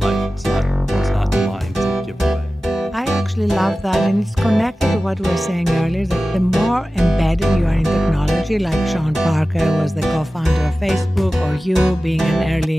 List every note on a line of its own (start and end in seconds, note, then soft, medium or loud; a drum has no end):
0.01 0.44 G1 medium
0.01 0.24 G3 medium
0.01 0.24 B3 medium
0.01 0.24 E4 medium
0.01 0.24 G4 medium
0.44 0.87 F#1 medium
0.44 0.57 G3 medium
0.44 0.57 B3 medium
0.44 0.57 E4 medium
0.44 0.57 G4 medium
0.44 cajon slap soft
0.88 1.31 G1 medium
0.88 1.11 G3 medium
0.88 1.11 B3 medium
0.88 1.11 E4 medium
0.88 1.11 G4 medium
1.32 1.75 A1 medium
1.32 1.44 G3 medium
1.32 1.44 B3 medium
1.32 1.44 E4 medium
1.32 1.44 G4 medium
1.32 cajon slap soft
1.61 cajon bass medium
1.75 2.18 B1 medium
1.75 1.98 G3 medium
1.75 1.98 B3 medium
1.75 1.98 E4 medium
1.75 1.98 G4 medium
2.20 2.62 D2 medium
2.20 2.31 G3 medium
2.20 2.32 B3 medium
2.20 2.32 E4 medium
2.20 2.32 G4 medium
2.20 cajon slap soft
2.63 2.89 E2 medium
2.63 2.85 G3 soft
2.63 2.85 B3 medium
2.63 2.86 E4 medium
2.63 2.86 G4 medium
2.91 muted upright bass stroke soft
3.06 3.48 F#2 medium
3.06 3.18 G3 medium
3.06 3.18 B3 medium
3.06 3.18 E4 medium
3.06 3.19 G4 medium
3.06 cajon slap soft
3.49 3.76 G2 medium
3.49 3.72 C3 medium
3.49 3.72 E3 medium
3.49 3.72 G3 medium
3.49 3.72 C4 medium
3.49 3.72 E4 medium
3.49 3.73 A4 medium
3.78 muted upright bass stroke soft
3.93 4.35 A2 medium
3.93 4.05 C3 medium
3.93 4.05 E3 medium
3.93 4.05 G3 medium
3.93 4.05 C4 medium
3.93 4.05 E4 medium
3.93 4.05 A4 medium
3.93 cajon slap soft
4.37 4.63 G2 medium
4.37 4.59 C3 medium
4.37 4.59 E3 medium
4.37 4.59 G3 medium
4.37 4.59 C4 medium
4.37 4.59 E4 medium
4.37 4.60 A4 medium
4.66 muted upright bass stroke soft
4.80 5.22 F#2 medium
4.80 4.92 C3 medium
4.80 4.92 E3 medium
4.80 4.92 G3 medium
4.80 4.93 C4 medium
4.80 4.93 E4 medium
4.80 4.93 A4 medium
4.80 cajon slap soft
5.23 5.66 E2 medium
5.23 5.46 C#3 medium
5.23 5.46 E3 medium
5.23 5.46 A#3 medium
5.23 5.46 C#4 medium
5.23 5.46 G4 medium
5.66 6.09 C2 medium
5.66 5.79 C#3 medium
5.66 5.79 E3 medium
5.66 5.79 A#3 medium
5.66 5.79 C#4 medium
5.66 5.79 G4 medium
5.66 cajon slap soft
6.10 6.53 A#1 medium
6.10 6.33 C#3 medium
6.10 6.33 E3 medium
6.10 6.33 A#3 medium
6.10 6.33 C#4 medium
6.10 6.33 G4 medium
6.53 6.97 A1 medium
6.53 6.65 C#3 medium
6.53 6.65 E3 medium
6.53 6.66 A#3 medium
6.53 6.66 C#4 medium
6.53 6.66 G4 medium
6.53 cajon slap soft
6.97 7.40 G1 medium
6.97 7.20 G3 medium
6.97 7.20 B3 medium
6.97 7.20 E4 medium
6.97 7.20 G4 medium
7.41 7.83 F#1 loud
7.41 7.53 G3 medium
7.41 7.53 B3 medium
7.41 7.53 E4 medium
7.41 7.54 G4 medium
7.41 cajon slap soft
7.84 8.26 G1 medium
7.84 8.07 G3 medium
7.84 8.07 B3 medium
7.84 8.07 E4 medium
7.84 8.07 G4 medium
8.28 8.70 A1 medium
8.28 8.40 G3 medium
8.28 8.40 B3 medium
8.28 8.40 E4 medium
8.28 8.40 G4 medium
8.28 cajon slap soft
8.72 9.14 B1 medium
8.72 8.94 G3 medium
8.72 8.94 B3 medium
8.72 8.94 E4 medium
8.72 8.94 G4 medium
9.15 9.57 F#2 medium
9.15 9.27 G3 medium
9.15 9.27 B3 medium
9.15 9.27 E4 medium
9.15 9.27 G4 medium
9.15 cajon slap soft
9.59 10.01 G2 medium
9.59 9.81 G3 medium
9.59 9.81 B3 medium
9.59 9.81 E4 medium
9.59 9.81 G4 medium
10.02 10.44 B1 medium
10.02 10.13 G3 medium
10.02 10.14 B3 medium
10.02 10.14 E4 medium
10.02 10.14 G4 medium
10.02 cajon slap soft
10.45 10.87 D2 medium
10.45 10.67 D3 medium
10.45 10.68 F#3 medium
10.45 10.68 B3 medium
10.45 10.68 F#4 medium
10.45 10.68 B4 medium
10.89 11.31 F#2 loud
10.89 11.01 D3 medium
10.89 11.01 F#3 medium
10.89 11.01 B3 medium
10.89 11.01 F#4 medium
10.89 11.01 B4 medium
10.89 cajon slap soft
11.17 cajon bass medium
11.32 11.59 E2 medium
11.32 11.54 D3 soft
11.32 11.54 F#3 medium
11.32 11.55 B3 medium
11.32 11.55 F#4 medium
11.32 11.55 B4 medium
11.61 muted upright bass stroke soft
11.75 12.18 D2 medium
11.75 11.87 D3 medium
11.75 11.88 F#3 medium
11.75 11.88 B3 medium
11.75 11.88 F#4 medium
11.75 11.88 B4 medium
11.75 cajon slap soft
12.19 12.61 C2 medium
12.19 12.41 C3 medium
12.19 12.41 E3 medium
12.19 12.41 G3 medium
12.19 12.42 C4 medium
12.19 12.42 E4 medium
12.19 12.42 A4 medium
12.62 12.67 E2 medium
12.62 12.67 C3 medium
12.62 12.67 E3 medium
12.62 12.67 G3 medium
12.62 12.67 C4 medium
12.62 12.67 E4 medium
12.62 12.67 A4 medium
12.62 cajon slap soft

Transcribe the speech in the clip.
life. It's not. It's not mine to give away. I actually love that. And it's connected to what we were saying earlier that the more embedded you are in technology, like Sean Parker was the co founder of Facebook, or you being an early